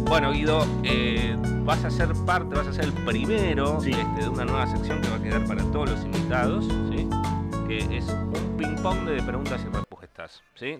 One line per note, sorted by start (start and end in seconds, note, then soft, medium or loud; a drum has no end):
0.00 0.61 F#3 medium
0.00 0.89 A3 medium
0.00 0.33 D4 medium
0.06 0.29 B1 medium
0.06 1.15 B2 medium
0.06 0.33 A4 medium
0.06 kick medium
0.06 shaker medium
0.34 1.44 D4 medium
0.34 kick medium
0.34 shaker soft
0.48 0.82 B1 loud
0.48 0.74 B4 medium
0.48 shaker soft
0.62 1.71 F#3 medium
0.62 snare loud
0.62 clap medium
0.62 shaker medium
0.89 1.12 D2 medium
0.89 3.10 A3 medium
0.89 1.02 D5 medium
0.89 kick medium
0.89 shaker soft
1.17 1.40 F#1 medium
1.17 2.00 B2 medium
1.17 kick medium
1.17 shaker medium
1.44 1.67 B1 medium
1.44 2.06 D4 medium
1.44 1.57 F#5 medium
1.44 shaker medium
1.72 2.02 B1 medium
1.72 2.82 F#3 medium
1.72 snare loud
1.72 clap medium
1.72 shaker medium
2.00 2.45 F#1 medium
2.00 2.26 F#2 medium
2.00 kick loud
2.00 shaker medium
2.15 shaker medium
2.27 3.36 F#2 medium
2.27 shaker medium
2.55 3.65 C#4 medium
2.55 2.68 C#5 medium
2.55 kick medium
2.55 shaker soft
2.68 3.03 F#1 medium
2.82 3.92 E3 medium
2.82 snare loud
2.82 clap medium
2.82 shaker medium
2.96 3.10 B4 medium
3.10 3.33 F#1 medium
3.10 4.20 A3 medium
3.10 shaker medium
3.24 3.63 B4 medium
3.24 shaker medium
3.38 3.61 C#2 medium
3.38 4.47 F#2 medium
3.38 shaker medium
3.65 3.88 E2 medium
3.65 4.75 C#4 medium
3.65 shaker medium
3.79 shaker medium
3.93 4.16 A1 medium
3.93 5.03 E3 medium
3.93 4.32 A4 medium
3.93 snare loud
3.93 clap medium
3.93 shaker medium
4.20 4.43 A1 medium
4.20 5.31 A3 medium
4.20 shaker medium
4.35 shaker medium
4.48 4.71 F#1 loud
4.48 5.58 F#2 medium
4.48 4.75 A4 loud
4.48 kick loud
4.48 shaker medium
4.75 5.87 C#4 medium
4.75 kick medium
4.75 shaker soft
4.89 5.31 F#1 medium
4.89 5.16 B4 medium
5.03 6.14 E3 medium
5.03 snare loud
5.03 clap medium
5.03 shaker medium
5.31 5.54 A1 medium
5.31 6.41 A3 medium
5.31 5.45 C#5 medium
5.31 kick medium
5.31 shaker medium
5.46 shaker medium
5.59 5.82 C#2 medium
5.59 6.69 F#2 medium
5.59 kick medium
5.59 shaker medium
5.86 6.21 F#1 medium
5.86 7.52 C#4 medium
5.86 6.00 F#5 medium
5.86 kick medium
5.86 snare soft
5.86 shaker medium
6.14 7.24 E3 medium
6.14 snare medium
6.14 clap medium
6.14 shaker medium
6.28 6.40 F#1 medium
6.42 6.65 E1 loud
6.42 8.08 A3 medium
6.42 shaker medium
6.70 6.92 F#1 medium
6.70 7.79 F#2 medium
6.70 6.96 B4 medium
6.70 kick medium
6.70 shaker medium
6.97 kick medium
6.97 shaker soft
7.11 7.45 F#1 medium
7.11 7.38 A4 medium
7.11 shaker soft
7.24 8.35 E3 medium
7.24 cross-stick loud
7.24 clap medium
7.24 shaker medium
7.52 7.75 A1 medium
7.52 8.62 C#4 soft
7.52 7.66 C#5 medium
7.52 shaker soft
7.80 8.03 C#2 medium
7.80 8.89 F#2 medium
7.80 shaker medium
8.07 8.30 F#1 medium
8.07 9.84 A3 soft
8.07 8.21 E5 medium
8.07 shaker medium
8.35 8.58 F#1 medium
8.35 9.45 E3 medium
8.35 cross-stick loud
8.35 clap medium
8.35 shaker medium
8.63 8.86 G1 medium
8.63 8.77 B3 medium
8.63 8.77 F#5 medium
8.63 shaker medium
8.77 9.72 C#4 medium
8.91 9.14 F#1 medium
8.91 9.84 F#2 medium
8.91 9.17 E5 medium
8.91 kick medium
8.91 shaker medium
9.19 9.45 F#5 medium
9.19 kick medium
9.19 shaker soft
9.32 9.66 F#1 medium
9.46 9.84 E3 medium
9.46 9.73 E5 medium
9.46 cross-stick loud
9.46 clap medium
9.46 shaker medium
9.73 9.84 A1 medium
9.73 9.84 C#4 soft
9.73 9.84 C#5 medium
9.73 kick medium
9.73 shaker soft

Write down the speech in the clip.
Bueno, Guido, eh, vas a ser parte, vas a ser el primero Sí. este, de una nueva sección que va a quedar para todos los invitados, ¿sí? Que es un ping-pong de preguntas y respuestas, ¿sí?